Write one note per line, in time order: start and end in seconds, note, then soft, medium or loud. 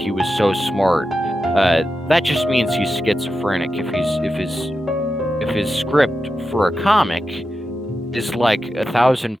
0.00 0.16 F2 medium
0.00 0.41 G#3 medium
0.00 0.62 C4 medium
0.00 0.82 F4 medium
0.00 0.20 G5 loud
0.20 0.53 C3 medium
0.20 1.13 G#5 loud
0.41 0.74 G#3 medium
0.62 0.95 C4 medium
0.82 1.15 F4 medium
1.01 1.35 C4 medium
1.11 1.43 G5 loud
1.24 1.57 G#3 medium
1.43 2.65 F2 medium
1.43 2.38 F5 loud
1.63 1.98 C3 medium
1.85 2.19 C4 medium
2.06 2.40 F4 medium
2.27 2.61 C4 medium
2.35 2.68 D#5 loud
2.47 2.81 G#3 medium
2.68 3.02 C3 soft
2.68 3.00 F5 medium
2.90 3.23 G#3 medium
3.10 3.44 C4 medium
3.32 3.66 F4 medium
3.53 3.87 C4 medium
3.74 3.95 G#3 medium
3.93 5.16 D#2 medium
3.93 4.88 D#5 loud
4.15 4.49 A#3 medium
4.36 4.70 C4 medium
4.56 4.90 G4 medium
4.76 5.11 C4 soft
4.87 5.20 C#5 medium
4.98 5.33 A#3 soft
5.19 6.49 D#2 medium
5.19 6.52 C5 medium
5.43 5.77 A#2 soft
5.64 5.99 C4 soft
5.86 6.21 G4 medium
6.08 6.44 C4 soft
6.29 6.53 A#3 soft
6.52 7.85 F2 medium
6.52 8.89 G#4 medium
6.76 7.12 G#3 soft
6.99 7.35 C4 soft
7.21 7.57 F4 soft
7.44 7.80 C4 soft
7.66 8.02 G#3 soft
7.88 8.24 C3 soft
8.11 8.47 G#3 soft
8.36 8.70 C4 soft
8.58 8.93 F4 soft
8.81 9.11 C4 soft
9.02 9.11 G#3 soft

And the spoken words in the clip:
he was so smart. Uh, that just means he's schizophrenic. If he's if his if his script for a comic is like a thousand